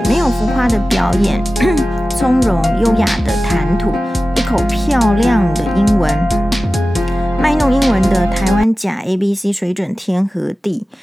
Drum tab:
CC |x---------------|----------------|----------------|----------------|
HH |x-----x-x-xx-xx-|x--x--x-x-x---o-|x-----x-x-xx-xx-|x--x--x-x-x---x-|
SD |--------o-------|------------o---|--------o-------|------------o---|

CC |----------------|
HH |x-----x-x-xx-xx-|
SD |--------o-------|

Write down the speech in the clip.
没有浮夸的表演，从容优雅的谈吐，一口漂亮的英文，卖弄英文的台湾假 ABC 水准天和地。